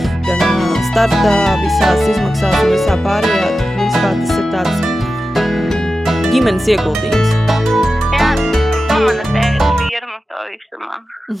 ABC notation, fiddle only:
X:1
M:4/4
L:1/8
Q:1/4=170
K:Emix
V:1 name="Fiddle"
z b d' c' b e g b | a g f e f e d c | B d e c B G z2 | z8 |
z8 | z8 | z8 |]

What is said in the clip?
gan startā, visās izmaksās un visā pārējā. Tad, principā, tas ir tāds um, ģimenes ieguldījums. Jā, tas ir nu, mana tēta firma, to visu man